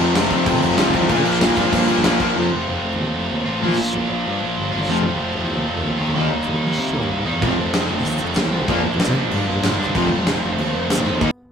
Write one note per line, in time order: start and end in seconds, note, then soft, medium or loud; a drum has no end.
0.00 0.13 F2 medium
0.00 0.15 F2 medium
0.00 0.14 C3 medium
0.00 0.15 F3 medium
0.00 0.13 A3 medium
0.00 0.13 C4 medium
0.14 0.29 F1 loud
0.14 0.29 F2 medium
0.14 0.30 C3 loud
0.14 0.31 F3 loud
0.14 0.31 A3 loud
0.14 0.31 C4 loud
0.14 snare loud
0.14 crash medium
0.30 0.44 F1 loud
0.30 0.47 F2 medium
0.30 0.47 C3 loud
0.30 0.47 F3 medium
0.30 0.45 A3 medium
0.30 0.45 C4 loud
0.30 kick medium
0.30 crash medium
0.46 0.60 F2 medium
0.46 0.61 C3 medium
0.46 0.62 F3 medium
0.46 0.62 A3 medium
0.46 0.62 C4 loud
0.46 kick loud
0.46 crash loud
0.61 0.76 F1 medium
0.61 0.78 F2 medium
0.61 0.78 C3 medium
0.61 0.78 F3 loud
0.61 0.77 A3 medium
0.61 0.76 C4 medium
0.61 crash medium
0.77 0.92 C2 medium
0.77 0.92 F2 medium
0.77 0.92 C3 loud
0.77 0.93 F3 loud
0.77 0.93 A3 loud
0.77 0.93 C4 loud
0.77 snare loud
0.77 crash medium
0.93 1.08 C2 loud
0.93 1.08 F2 medium
0.93 1.08 C3 medium
0.93 1.09 F3 loud
0.93 1.09 A3 loud
0.93 1.09 C4 loud
0.93 kick medium
0.93 crash medium
1.09 1.23 A#1 loud
1.09 1.25 A#2 medium
1.09 1.24 F3 loud
1.09 1.23 A#3 loud
1.09 1.23 D4 loud
1.09 kick loud
1.09 crash medium
1.24 1.39 A#1 medium
1.24 1.39 A#2 medium
1.24 1.40 F3 medium
1.24 1.40 A#3 medium
1.24 1.41 D4 medium
1.24 crash medium
1.40 1.55 A#1 loud
1.40 1.56 A#2 loud
1.40 1.56 F3 loud
1.40 1.56 A#3 loud
1.40 1.55 D4 loud
1.40 snare loud
1.40 crash loud
1.56 1.70 G2 medium
1.56 1.70 A#2 medium
1.56 1.71 F3 medium
1.56 1.72 A#3 medium
1.56 1.73 D4 medium
1.56 kick medium
1.56 crash medium
1.71 1.86 G2 loud
1.71 1.88 A#2 medium
1.71 1.88 F3 loud
1.71 1.87 A#3 loud
1.71 1.86 D4 loud
1.71 kick loud
1.71 crash loud
1.87 2.02 G2 loud
1.87 2.02 A#2 medium
1.87 2.03 F3 medium
1.87 2.03 A#3 loud
1.87 2.04 D4 loud
1.87 crash medium
2.03 2.31 A#1 loud
2.03 2.21 A#2 loud
2.03 2.20 F3 medium
2.03 2.19 A#3 loud
2.03 2.18 D4 loud
2.03 snare loud
2.03 crash loud
2.20 2.35 A#2 medium
2.20 2.35 F3 medium
2.20 2.35 A#3 medium
2.20 2.35 D4 loud
2.20 kick medium
2.20 crash medium
2.35 2.49 F1 medium
2.35 3.45 F2 medium
2.35 3.45 C3 medium
2.35 3.47 F3 medium
2.35 3.46 A3 medium
2.35 3.45 C4 medium
2.39 3.45 F4 loud
2.53 2.66 F1 medium
2.68 2.82 F1 medium
2.83 2.97 F1 medium
2.99 3.13 D#2 loud
3.14 3.28 F1 medium
3.31 3.45 D#2 medium
3.45 3.60 A1 medium
3.45 3.62 F2 medium
3.45 3.60 C3 medium
3.45 3.61 F3 medium
3.45 3.62 A3 medium
3.45 3.61 C4 medium
3.45 3.63 F4 medium
3.60 3.76 A#1 medium
3.60 4.71 A#2 loud
3.60 4.72 F3 medium
3.60 4.72 A#3 medium
3.60 4.72 D4 loud
3.60 4.70 F4 medium
3.79 3.92 A#1 medium
3.94 4.08 A#1 medium
4.10 4.24 A#1 medium
4.27 4.40 G2 loud
4.43 4.56 A#1 medium
4.58 4.71 G1 medium
4.72 4.87 G1 medium
4.72 4.88 A#2 medium
4.72 4.88 F3 medium
4.72 4.88 A#3 medium
4.72 4.88 D4 medium
4.72 4.87 F4 medium
4.87 5.03 F1 medium
4.87 5.98 F2 medium
4.87 5.98 C3 medium
4.87 5.99 F3 medium
4.87 5.99 A3 loud
4.87 5.98 C4 loud
4.87 5.97 F4 loud
5.04 5.18 F1 medium
5.20 5.34 F1 loud
5.37 5.50 F1 medium
5.52 5.66 D#2 loud
5.68 5.82 F1 loud
5.83 5.97 D#2 medium
5.99 6.13 D#2 loud
5.99 6.16 F2 medium
5.99 6.13 C3 medium
5.99 6.14 F3 medium
5.99 6.15 A3 medium
5.99 6.14 C4 medium
5.99 6.14 F4 loud
6.14 6.29 D#2 medium
6.14 7.24 D#3 medium
6.14 7.25 G3 medium
6.14 7.26 A#3 medium
6.14 7.24 D#4 medium
6.32 6.46 D#2 medium
6.48 6.61 D#2 medium
6.63 6.77 D#2 medium
6.78 6.92 C3 medium
6.94 7.08 D#2 medium
7.10 7.24 C2 medium
7.25 7.40 E2 medium
7.25 7.41 D#3 medium
7.25 7.42 G3 medium
7.25 7.41 A#3 medium
7.25 7.41 D#4 medium
7.41 7.56 F1 medium
7.41 8.51 F2 medium
7.41 8.52 C3 medium
7.41 8.53 F3 loud
7.41 8.52 A3 loud
7.41 8.50 C4 loud
7.41 kick loud
7.41 crash medium
7.57 7.71 F1 medium
7.73 7.88 F1 loud
7.73 snare loud
7.73 crash medium
7.90 8.04 F1 medium
8.05 8.19 D#2 loud
8.05 crash medium
8.20 8.34 F1 medium
8.36 8.50 D#2 medium
8.36 snare loud
8.36 crash medium
8.51 8.67 C2 medium
8.51 8.69 F2 medium
8.51 8.67 C3 medium
8.51 8.68 F3 medium
8.51 8.68 A3 medium
8.51 8.67 C4 medium
8.67 8.82 A#1 medium
8.67 9.77 A#2 medium
8.67 9.78 F3 loud
8.67 9.79 A#3 medium
8.67 9.77 D4 medium
8.67 kick loud
8.67 crash medium
8.83 8.97 A#1 medium
8.99 9.14 A#1 loud
8.99 snare loud
8.99 crash medium
9.15 9.29 A#1 medium
9.31 9.45 G2 medium
9.31 crash medium
9.47 9.61 A#1 medium
9.63 9.77 G1 medium
9.63 snare loud
9.63 crash medium
9.78 9.93 G2 medium
9.78 9.94 F3 medium
9.78 9.94 A#3 medium
9.78 9.93 D4 loud
9.82 9.94 A#2 medium
9.94 10.09 F1 medium
9.94 11.04 F2 medium
9.94 11.05 C3 medium
9.94 11.05 F3 loud
9.94 11.04 A3 medium
9.94 11.03 C4 medium
9.94 kick loud
9.94 crash medium
10.10 10.24 F1 medium
10.27 10.41 F1 loud
10.27 snare loud
10.27 crash medium
10.43 10.56 F1 medium
10.58 10.72 D#2 loud
10.58 crash medium
10.73 10.87 F1 medium
10.89 11.03 D#2 medium
10.89 snare loud
10.89 crash medium
11.05 11.19 D#2 medium
11.05 11.22 F2 medium
11.05 11.20 C3 medium
11.05 11.21 F3 medium
11.05 11.20 A3 medium
11.05 11.20 C4 medium
11.21 11.31 D#2 loud
11.21 11.31 D#3 medium
11.21 11.31 G3 loud
11.21 11.31 A#3 loud
11.21 11.31 D#4 medium
11.21 kick loud
11.21 crash medium